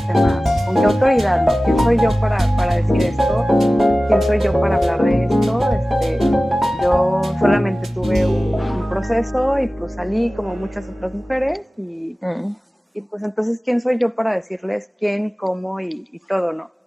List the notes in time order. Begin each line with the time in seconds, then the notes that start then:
Already playing: G#2 C#5 G#5
0.14 G3 A#3 C#4 F4 C#5 G5, snare
0.25 D#2, brush sweep, snare
0.45 F5, kick, ride
0.56 G2, hi-hat pedal
0.75 G3 A#3 C4 D#4 C5 G#5, snare
0.86 G#2, brush sweep, snare
1.05 G5, muted upright bass stroke
1.17 D#2, snare, hi-hat pedal
1.36 F5
1.47 C2 C5 D#5, brush sweep, snare
1.65 G3 A#3 C4 D#4 G5
1.77 A#1 A#5, snare, hi-hat pedal
1.97 C5 G#5, snare
2.08 G#1, brush sweep, snare
2.38 G1, snare, hi-hat pedal
2.57 snare
2.69 G#1, brush sweep, snare
2.88 G3 A#3 C4 D#4
2.99 C2, snare, hi-hat pedal
3.19 C5 C#5 G#5, snare
3.29 A#1, brush sweep
3.49 G#3 A#3 C#4 F4 C5 C#5 G5
3.60 snare, hi-hat pedal
3.77 G#4 C#5 F5, muted upright bass stroke, snare
3.90 C#2, brush sweep
4.11 G#4 C5 D#5
4.20 snare, hi-hat pedal
4.39 C5, snare
4.50 D#2 F4 G#4, brush sweep
4.55 C#5
4.71 G#4 C#5 F5
4.81 D2, snare, hi-hat pedal
4.99 G#3 A#3 C#4 F4
5.11 A#1, brush sweep
5.30 G#3 A#3 C#4 G#4, snare
5.41 snare, hi-hat pedal
5.59 G#1 C5 C#5 G#5, snare
5.71 A#1, brush sweep
5.91 C5 C#5 G5
6.01 snare, hi-hat pedal
6.20 G#3 C4 C#4 F4 F5, snare
6.32 F1 C5 C#5 G5, brush sweep
6.51 G#5
6.62 A#5, snare, hi-hat pedal
6.72 C2
6.79 D2 G5, snare
6.91 D#2 C#5 F5 G#5, brush sweep
7.22 snare, hi-hat pedal
7.41 G#3 A#3 C#4 F4
7.52 A#1, brush sweep
7.84 snare, hi-hat pedal
8.02 G#2, kick, snare
8.11 G#1 G#3, kick
8.15 crash
8.20 C4
8.28 G4
8.33 cymbal swell
8.45 A#4
8.53 D#5
8.61 G5
8.70 A#5
8.80 D#6
8.91 G6
9.03 A#6